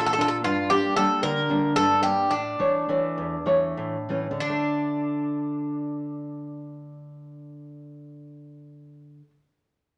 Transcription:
Already playing: nylon-string guitar A#2
0.06 bouzouki A4
0.13 bouzouki A4
0.18 nylon-string guitar A#3 D4 F4, bouzouki A4
0.28 bouzouki A4
0.44 nylon-string guitar G2, bouzouki F4
0.70 nylon-string guitar G3 A#3 D4, bouzouki G4
0.96 nylon-string guitar G3 A#3 D4, bouzouki A4
1.23 nylon-string guitar D3, bouzouki A#4
1.49 nylon-string guitar G3 A#3 D4
1.76 nylon-string guitar G2, bouzouki A4
2.03 nylon-string guitar G3 A#3 D4, bouzouki G4
2.30 nylon-string guitar A2, bouzouki D4
2.59 nylon-string guitar E3 A3 C#5
2.89 nylon-string guitar E3 A3 C#5
3.18 nylon-string guitar E2
3.46 nylon-string guitar E3 A3 C#5
3.77 nylon-string guitar A2
4.09 nylon-string guitar E3 A3 C#4
4.31 nylon-string guitar D3
4.40 bouzouki D4
4.49 nylon-string guitar A3

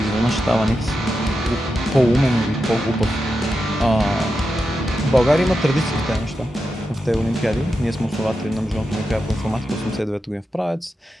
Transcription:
Already playing: picked electric bass D1, distorted electric guitar D2 A2 D3
0.29 snare, crash
0.37 picked electric bass G1, distorted electric guitar G2 D3 G3, kick
0.68 picked electric bass D1, distorted electric guitar D2 A2, kick, crash
0.87 picked electric bass D1, distorted electric guitar D2 A2 D3, kick
1.07 snare, crash
1.25 picked electric bass E1, distorted electric guitar E2 B2 E3, kick
1.46 kick, crash
1.65 picked electric bass D1, distorted electric guitar D2 A2
1.75 picked electric bass F1, distorted electric guitar F2 C3, kick
1.85 picked electric bass D1, distorted electric guitar D2 A2, snare, crash
1.94 picked electric bass D1, distorted electric guitar D2 A2
2.15 picked electric bass D1, distorted electric guitar D2 A2 D3, kick
2.25 crash
2.45 picked electric bass D1, distorted electric guitar D2 A2
2.54 picked electric bass D1, distorted electric guitar D2 A2
2.63 picked electric bass F1, distorted electric guitar F2 C3 F3, snare, crash
2.74 snare
2.83 picked electric bass D1, distorted electric guitar D2 A2
2.93 picked electric bass D1, distorted electric guitar D2 A2
3.03 picked electric bass D1, distorted electric guitar D2 A2 D3, kick, crash
3.42 snare, crash
3.51 picked electric bass G1, distorted electric guitar G2 D3 G3, kick
3.80 picked electric bass D1, distorted electric guitar D2 A2, kick, crash
3.98 picked electric bass D1, distorted electric guitar D2 A2 D3, kick
4.20 snare, crash
4.39 picked electric bass E1, distorted electric guitar E2 B2 E3, kick
4.59 kick, crash
4.78 picked electric bass D1, distorted electric guitar D2 A2
4.88 picked electric bass F1, distorted electric guitar F2 C3, kick
4.98 picked electric bass D1, distorted electric guitar D2 A2, snare, crash
5.08 picked electric bass D1, distorted electric guitar D2 A2
5.17 picked electric bass C2, distorted electric guitar C3 G3 C4, kick
5.37 crash
5.47 picked electric bass D1, distorted electric guitar D2 A2, kick
5.56 picked electric bass F1, distorted electric guitar F2 C3 F3
5.74 picked electric bass D1, distorted electric guitar D2 A2 D3, snare
5.96 floor tom
6.05 picked electric bass C2, distorted electric guitar C3 G3
6.15 picked electric bass G1, kick, open hi-hat
6.35 picked electric bass G1, open hi-hat
6.54 picked electric bass G1, snare, open hi-hat
6.74 picked electric bass G1, open hi-hat
6.94 picked electric bass G1, open hi-hat
7.14 picked electric bass G1, kick, open hi-hat
7.33 picked electric bass G1, snare, open hi-hat
7.53 picked electric bass G1, kick, open hi-hat
7.73 picked electric bass G1, kick, open hi-hat
7.93 picked electric bass G1, open hi-hat
8.12 picked electric bass G1, snare, open hi-hat
8.33 picked electric bass F2, open hi-hat
8.52 picked electric bass G1, open hi-hat
8.71 picked electric bass G1, kick, open hi-hat
8.90 picked electric bass G1, snare, open hi-hat
9.10 picked electric bass G1, kick, open hi-hat
9.30 picked electric bass C2, kick, open hi-hat
9.50 picked electric bass C2, open hi-hat
9.69 picked electric bass C2, snare, open hi-hat
9.89 picked electric bass C2, open hi-hat

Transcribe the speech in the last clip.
изведнъж става някакси по-умен или по-глупав. А, България има традиции в тези неща, в тези олимпиади. Ние сме основатели на Международната олимпиада по информатика 89 година в Правец.